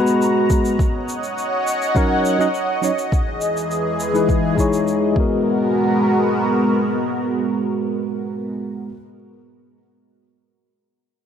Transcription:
0.00 0.76 G#3 medium
0.00 0.76 B3 medium
0.00 0.77 B3 medium
0.00 0.76 F#4 medium
0.00 0.78 F#4 medium
0.00 0.79 B4 medium
0.00 0.76 A#5 medium
0.07 shaker medium
0.22 shaker soft
0.50 kick medium
0.50 shaker medium
0.65 shaker medium
0.79 3.10 C#5 medium
0.79 5.12 D#5 medium
0.79 3.10 F#5 medium
0.79 kick medium
0.79 shaker soft
1.09 shaker medium
1.23 shaker soft
1.38 shaker soft
1.67 shaker medium
1.82 shaker medium
1.95 2.36 F#3 medium
1.95 2.36 C#4 medium
1.95 2.37 D#4 medium
1.95 2.37 A#4 medium
1.95 kick loud
1.95 shaker soft
2.25 shaker medium
2.39 2.46 F#3 medium
2.39 2.47 C#4 medium
2.39 2.47 D#4 medium
2.39 2.47 D#5 medium
2.39 shaker soft
2.54 shaker soft
2.82 2.90 F#3 medium
2.82 2.90 C#4 medium
2.82 2.90 D#4 medium
2.82 2.91 C#5 medium
2.82 shaker medium
2.98 shaker medium
3.12 5.14 E3 medium
3.12 5.14 G#4 medium
3.12 kick medium
3.12 shaker soft
3.41 shaker medium
3.57 shaker soft
3.71 shaker soft
4.00 shaker medium
4.14 4.54 G#3 medium
4.14 4.54 D#4 medium
4.14 4.55 E4 medium
4.14 4.55 B4 medium
4.14 shaker soft
4.29 kick medium
4.29 shaker soft
4.55 5.11 G#3 medium
4.55 5.16 D#4 medium
4.55 5.16 E4 medium
4.55 kick medium
4.55 shaker medium
4.60 5.17 C#5 medium
4.73 shaker soft
4.88 shaker soft
5.12 8.89 G#3 medium
5.12 8.54 G#3 medium
5.12 8.91 B3 medium
5.12 8.54 B3 medium
5.12 8.54 F#4 medium
5.12 8.54 A#4 medium
5.12 kick loud
5.17 8.94 F#4 medium
5.17 8.96 A#4 medium

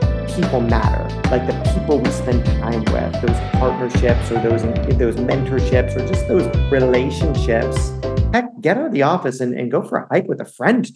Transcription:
0.01 0.37 A1 loud
0.01 1.61 G3 soft
0.01 1.62 A3 medium
0.01 1.61 B3 medium
0.01 1.61 C4 soft
0.01 1.62 E4 medium
0.01 1.62 G4 medium
0.01 1.62 A4 medium
0.01 0.44 D5 medium
0.01 kick loud
0.01 closed hi-hat medium
0.01 tambourine medium
0.28 closed hi-hat medium
0.28 tambourine medium
0.42 0.78 B1 medium
0.42 0.80 E5 medium
0.42 snare loud
0.42 clap medium
0.42 closed hi-hat medium
0.42 tambourine medium
0.69 kick medium
0.69 closed hi-hat medium
0.69 tambourine soft
0.80 0.84 B5 medium
0.80 closed hi-hat medium
0.84 1.19 A1 medium
0.84 1.26 A5 loud
0.84 kick loud
0.84 tambourine medium
1.09 closed hi-hat medium
1.09 tambourine soft
1.24 1.47 E2 medium
1.24 1.59 G5 loud
1.24 kick medium
1.24 snare loud
1.24 clap loud
1.24 closed hi-hat medium
1.24 tambourine loud
1.50 1.63 C2 medium
1.50 snare soft
1.50 closed hi-hat medium
1.50 tambourine medium
1.61 1.66 D#5 medium
1.61 closed hi-hat medium
1.65 2.00 D2 medium
1.65 1.96 E3 medium
1.65 3.25 G3 medium
1.65 1.96 G3 soft
1.65 1.96 C4 medium
1.65 3.25 D4 medium
1.65 3.25 E4 medium
1.65 3.25 C5 medium
1.65 2.03 E5 medium
1.65 kick loud
1.65 tambourine medium
1.91 closed hi-hat medium
1.91 tambourine medium
2.01 2.06 B4 soft
2.05 2.28 B1 medium
2.05 2.69 C5 medium
2.05 snare loud
2.05 clap medium
2.05 closed hi-hat medium
2.05 tambourine medium
2.32 2.44 C2 medium
2.32 kick medium
2.32 closed hi-hat medium
2.32 tambourine soft
2.45 2.81 D2 medium
2.45 2.70 E3 soft
2.45 2.70 G3 soft
2.45 2.70 C4 medium
2.45 kick loud
2.45 closed hi-hat medium
2.45 tambourine medium
2.72 closed hi-hat medium
2.72 tambourine soft
2.87 3.09 E2 medium
2.87 kick medium
2.87 snare loud
2.87 clap loud
2.87 closed hi-hat medium
2.87 tambourine loud
3.13 3.26 F#1 medium
3.13 3.19 E5 medium
3.13 snare soft
3.13 closed hi-hat medium
3.13 tambourine medium
3.27 3.46 G1 medium
3.27 4.87 G3 medium
3.27 4.87 B3 medium
3.27 4.88 F#4 medium
3.27 4.88 A4 medium
3.27 3.55 F#5 medium
3.27 kick loud
3.27 snare loud
3.27 crash medium
3.54 3.64 G1 medium
3.54 3.78 F#3 medium
3.54 3.78 A3 soft
3.54 3.78 B3 medium
3.54 3.69 G5 loud
3.54 kick loud
3.54 snare medium
3.69 3.93 A5 medium
3.95 4.05 G1 loud
3.95 kick loud
3.95 snare loud
4.09 4.27 G1 loud
4.09 kick loud
4.09 snare loud
4.09 crash medium
4.36 4.41 F#5 loud
4.36 high tom medium
4.43 high tom medium
4.50 4.74 F#3 medium
4.50 4.74 A3 medium
4.50 4.74 B3 medium
4.50 4.56 E5 loud
4.50 mid tom medium
4.63 4.89 D5 medium
4.63 mid tom medium
4.76 floor tom medium
4.83 floor tom medium
4.91 5.26 G1 medium
4.91 5.54 G2 medium
4.91 kick loud
4.91 closed hi-hat medium
5.17 5.27 B3 medium
5.17 5.28 D4 medium
5.17 5.28 G4 medium
5.17 5.28 D5 medium
5.17 closed hi-hat medium
5.31 5.66 B1 medium
5.31 5.70 G4 medium
5.31 cross-stick medium
5.31 closed hi-hat medium
5.57 5.68 B3 medium
5.57 5.68 D4 medium
5.57 5.68 G4 medium
5.57 5.69 B4 medium
5.57 kick medium
5.57 closed hi-hat medium
5.72 6.07 G1 medium
5.72 6.35 G2 soft
5.72 6.56 D5 medium
5.72 kick medium
5.72 closed hi-hat medium
5.98 6.09 B3 medium
5.98 6.10 F4 medium
5.98 6.10 G4 medium
5.98 6.10 D5 medium
5.98 closed hi-hat medium
6.13 6.36 F1 medium
6.13 kick medium
6.13 cross-stick medium
6.13 closed hi-hat medium
6.39 6.52 B1 medium
6.39 6.50 B3 medium
6.39 6.50 F4 medium
6.39 6.50 G4 medium
6.39 6.51 A4 medium
6.39 cross-stick soft
6.39 closed hi-hat medium
6.53 6.89 C2 medium
6.53 7.17 C3 soft
6.53 6.81 B4 medium
6.53 kick loud
6.53 closed hi-hat medium
6.80 6.91 C4 medium
6.80 6.91 E4 medium
6.80 6.91 G4 medium
6.80 7.19 A4 medium
6.80 6.92 E5 medium
6.80 closed hi-hat medium
6.94 7.30 E2 medium
6.94 cross-stick medium
6.94 closed hi-hat medium
7.21 7.32 C4 medium
7.21 7.32 E4 medium
7.21 7.32 G4 medium
7.21 7.35 G4 medium
7.21 7.32 E5 medium
7.21 kick medium
7.21 closed hi-hat medium
7.34 7.76 D2 medium
7.34 7.99 G4 medium
7.34 kick medium
7.34 closed hi-hat medium
7.62 7.73 C4 medium
7.62 7.73 E4 medium
7.62 7.73 G4 medium
7.62 7.73 C5 medium
7.62 closed hi-hat medium
7.76 7.99 C2 medium
7.76 kick medium
7.76 cross-stick loud
7.76 closed hi-hat medium
8.03 8.15 G1 medium
8.03 8.13 C4 medium
8.03 8.14 E4 medium
8.03 8.14 G4 medium
8.03 8.14 C5 medium
8.03 cross-stick soft
8.03 closed hi-hat medium
8.17 8.34 A1 medium
8.17 8.34 A2 medium
8.17 kick loud
8.17 closed hi-hat medium

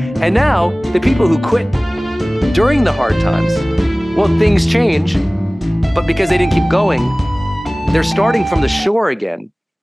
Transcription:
0.00 0.10 D3 medium
0.00 0.10 B3 medium
0.00 0.56 C5 medium
0.15 0.31 A2 medium
0.15 0.35 D3 medium
0.15 0.35 A3 medium
0.15 snare soft
0.15 closed hi-hat medium
0.37 0.70 G2 loud
0.37 0.79 D3 medium
0.37 0.79 A3 medium
0.37 kick medium
0.37 snare soft
0.37 closed hi-hat medium
0.61 0.83 A4 medium
0.83 0.99 D2 medium
0.83 1.03 D3 medium
0.83 1.03 A3 medium
0.83 1.06 F4 medium
0.83 snare soft
0.83 closed hi-hat medium
1.05 1.38 A2 medium
1.05 1.47 D3 medium
1.05 1.47 B3 medium
1.05 1.51 D4 loud
1.05 kick medium
1.05 snare loud
1.05 closed hi-hat medium
1.51 1.67 G2 medium
1.51 1.71 D3 medium
1.51 1.72 A3 medium
1.51 snare soft
1.51 closed hi-hat medium
1.73 2.07 D2 medium
1.73 2.15 D3 medium
1.73 2.15 A3 loud
1.73 1.97 F4 medium
1.73 kick medium
1.73 snare soft
1.73 closed hi-hat medium
1.98 2.19 F4 medium
2.20 2.36 A2 medium
2.20 2.40 D3 medium
2.20 2.40 A3 medium
2.20 2.42 A4 medium
2.20 snare soft
2.20 closed hi-hat medium
2.42 2.91 G1 medium
2.42 2.84 D3 medium
2.42 2.84 B3 loud
2.42 3.08 D5 medium
2.42 kick medium
2.42 snare loud
2.42 closed hi-hat medium
2.88 3.08 D3 medium
2.88 3.08 A3 medium
2.88 snare soft
2.88 closed hi-hat medium
3.10 3.43 A1 loud
3.10 3.52 A2 medium
3.10 3.52 E3 loud
3.10 3.33 C5 medium
3.10 kick medium
3.10 snare soft
3.10 closed hi-hat medium
3.34 3.55 C5 medium
3.56 3.72 C#2 medium
3.56 3.76 A2 medium
3.56 3.76 E3 medium
3.56 3.78 A4 medium
3.56 snare soft
3.56 closed hi-hat medium
3.78 4.11 D2 medium
3.78 4.20 A2 medium
3.78 4.20 F#3 medium
3.78 4.45 E4 loud
3.78 kick medium
3.78 snare loud
3.78 closed hi-hat medium
4.24 4.40 E2 medium
4.24 4.44 A2 medium
4.24 4.44 E3 medium
4.24 snare soft
4.24 closed hi-hat medium
4.46 4.80 E2 medium
4.46 4.88 A2 medium
4.46 4.88 E3 medium
4.46 kick medium
4.46 snare soft
4.46 closed hi-hat medium
4.92 5.08 F#2 medium
4.92 5.12 A2 medium
4.92 5.12 E3 medium
4.92 snare soft
4.92 closed hi-hat medium
5.15 5.48 G2 medium
5.15 5.56 A2 medium
5.15 5.57 F#3 medium
5.15 kick medium
5.15 snare loud
5.15 closed hi-hat medium
5.61 5.76 A1 medium
5.61 5.81 A2 medium
5.61 5.81 E3 medium
5.61 snare soft
5.61 closed hi-hat medium
5.82 6.16 G1 loud
5.82 6.24 G2 medium
5.82 6.25 D3 medium
5.82 6.28 E5 medium
5.82 kick medium
5.82 snare soft
5.82 closed hi-hat medium
6.28 6.45 G1 medium
6.28 6.48 G2 medium
6.28 6.49 D3 medium
6.28 6.73 G5 medium
6.28 snare soft
6.28 closed hi-hat medium
6.51 6.84 D2 medium
6.51 6.93 G2 medium
6.51 6.93 E3 medium
6.51 kick medium
6.51 snare loud
6.51 closed hi-hat medium
6.75 6.97 A5 medium
6.97 7.13 C2 medium
6.97 7.17 G2 medium
6.97 7.17 D3 medium
6.97 7.63 B5 medium
6.97 snare soft
6.97 closed hi-hat medium
7.19 7.53 G1 medium
7.19 7.61 G2 medium
7.19 7.61 D3 loud
7.19 kick medium
7.19 snare soft
7.19 closed hi-hat medium
7.65 7.81 D2 medium
7.65 7.85 G2 medium
7.65 7.85 D3 medium
7.65 8.10 A5 medium
7.65 snare soft
7.65 closed hi-hat medium
7.86 8.36 D2 medium
7.86 8.29 G2 medium
7.86 8.29 E3 medium
7.86 kick medium
7.86 snare loud
7.86 closed hi-hat medium
8.12 8.77 G5 medium
8.33 8.53 G2 medium
8.33 8.53 D3 medium
8.33 snare soft
8.33 closed hi-hat medium
8.55 8.87 D2 loud
8.55 8.87 D3 medium
8.55 8.87 A3 medium
8.55 kick medium
8.55 snare soft
8.55 closed hi-hat medium
8.80 8.87 F#5 medium

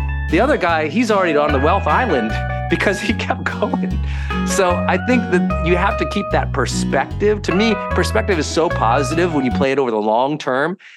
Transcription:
0.00 0.52 C#2 medium
0.00 0.65 C#3 medium
0.09 0.28 A5 medium
0.28 0.48 E3 medium
0.28 0.49 A3 medium
0.28 0.49 B3 medium
0.28 0.47 E4 loud
0.48 0.69 B3 soft
0.48 0.68 E4 medium
0.69 1.32 A2 medium
0.69 1.07 E3 medium
1.08 1.47 E3 medium
1.08 1.48 A3 medium
1.08 1.48 B3 medium
1.08 1.48 E4 medium
1.49 2.12 E2 loud
1.49 2.26 E2 medium
1.49 1.67 E5 medium
1.49 1.68 G#5 medium
1.68 1.87 E5 medium
1.68 1.87 G#5 medium
1.88 2.09 E3 medium
1.88 2.09 G#3 medium
1.88 2.10 B3 medium
1.88 2.08 F#4 loud
1.88 2.08 E5 medium
1.88 2.09 G#5 medium
2.09 2.30 B3 soft
2.09 2.29 F#4 medium
2.09 2.28 D5 medium
2.09 2.29 F#5 loud
2.29 2.92 B1 medium
2.29 3.06 B2 medium
2.29 2.48 D5 medium
2.29 2.49 F#5 medium
2.49 2.68 D5 medium
2.49 2.69 F#5 medium
2.70 3.08 E2 medium
2.70 3.47 G#5 medium
3.10 3.72 F#2 loud
3.10 3.86 F#2 medium
3.50 3.69 F#3 medium
3.50 3.70 A#3 medium
3.50 3.70 C#4 medium
3.50 3.69 F#4 medium
3.70 3.90 C#4 soft
3.70 3.89 F#4 medium
3.90 4.53 C#2 medium
3.90 4.66 C#3 medium
4.30 4.49 F#3 medium
4.30 4.50 A#3 medium
4.30 4.50 C#4 medium
4.30 4.49 F#4 medium
4.30 4.50 G#4 medium
4.50 4.71 C#4 soft
4.50 4.70 F#4 medium
4.50 4.70 C#5 medium
4.70 5.33 F#2 medium
4.70 5.47 F#2 medium
4.70 4.90 D#5 medium
4.90 5.49 F#5 medium
5.10 5.29 F#3 medium
5.10 5.30 A#3 loud
5.10 5.30 C#4 medium
5.10 5.29 F#4 medium
5.30 5.51 C#4 soft
5.30 5.50 F#4 medium
5.50 6.13 C#2 medium
5.50 5.88 G#2 medium
5.50 5.69 D#5 medium
5.70 5.90 D#5 medium
5.91 6.29 A#2 medium
5.91 6.10 D#5 loud
6.11 6.30 D#5 loud
6.31 6.93 B1 loud
6.31 7.07 B2 medium
6.70 6.89 F#3 medium
6.70 6.90 B3 loud
6.70 6.90 D#4 medium
6.70 6.89 F#4 loud
6.90 7.11 D#4 soft
6.90 7.10 F#4 medium
7.11 7.73 F#1 loud
7.11 7.49 G#2 medium
7.51 7.89 F#2 medium
7.51 7.70 D#5 medium
7.51 7.71 F#5 medium
7.71 7.89 B4 medium
7.71 7.91 D#5 medium
7.90 8.53 E2 loud
7.90 8.67 E2 medium
7.90 8.09 E4 medium
7.90 8.10 C#5 loud
8.10 8.49 E5 loud
8.31 8.50 E3 medium
8.31 8.50 G#3 medium
8.31 8.51 B3 medium
8.31 8.49 E4 loud
8.50 8.71 B3 medium
8.50 8.70 E4 medium
8.70 9.34 B1 medium
8.70 9.47 B2 loud
8.70 8.90 C#5 loud
8.91 9.11 D#5 medium
9.11 9.30 E3 medium
9.11 9.31 G#3 medium
9.11 9.31 B3 medium
9.11 9.29 E4 medium
9.11 9.31 E5 medium
9.30 9.51 B3 soft
9.30 9.50 E4 medium
9.30 9.64 F#5 medium
9.51 9.64 F#2 medium
9.51 9.64 F#2 loud

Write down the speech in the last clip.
The other guy, he's already on the wealth island because he kept going. So I think that you have to keep that perspective. To me, perspective is so positive when you play it over the long term.